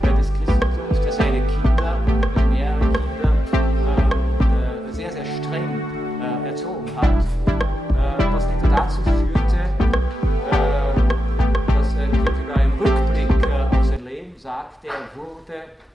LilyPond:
<<
  \new Staff \with { instrumentName = "Analog synth pad" } { \time 4/4 \key g \major \tempo 4 = 103 << { <a g'>1~ | <a g'>1 | <d fis'>1 | <e g'>1 |
<a g'>1~ | <a g'>1 | } \\ { b1 | c'1 | r1 | d'1 |
b1 | c'1 | } >> }
  \new Staff \with { instrumentName = "Synth stab" } { \time 4/4 \key g \major <a b g'>16 r8 <a b g'>16 r4 <a b g'>16 r8 <a b g'>16 r8 <a b g'>16 r16 | <a c' g'>16 r8 <a c' g'>16 r4 <a c' g'>16 r8 <a c' g'>16 r8 <a c' g'>16 r16 | r1 | <g d' e'>16 r8 <g d' e'>16 r4 <g d' e'>16 r8 <g d' e'>16 r8 <g d' e'>16 r16 |
<a b g'>16 r8 <a b g'>16 r4 <a b g'>16 r8 <a b g'>16 r8 <a b g'>16 r16 | <a c' g'>16 r8 <a c' g'>16 r4 <a c' g'>16 r8 <a c' g'>16 r8 <a c' g'>16 r16 | }
  \new Staff \with { instrumentName = "808-style bass" } { \clef bass \time 4/4 \key g \major g,,8. b,,8 r16 g,,16 r16 g,,8. a,,8. g,,8 | a,,8. c,8 r16 a,,16 r16 a,,8. b,,8. a,,8 | r1 | e,,8. g,,8 r16 e,,16 r16 e,,8. fis,,8. e,,8 |
g,,8. b,,8 r16 g,,16 r16 g,,8. a,,8. g,,8 | a,,8. c,8 r16 a,,16 r16 a,,8. b,,8. a,,8 | }
  \new DrumStaff \with { instrumentName = "Drums" } \drummode { \time 4/4 bd8. bd16 ss4 r8. bd16 ss8 bd16 ss16 | bd8. bd16 ss8 bd8 r8. bd16 ss8 bd8 | r4 r4 r4 r4 | bd8. bd16 ss8 bd8 r8. bd16 ss8 bd8 |
bd8. bd16 ss4 r8. bd16 ss8 bd16 ss16 | bd8. bd16 ss8 bd8 r8. bd16 ss8 bd8 | }
>>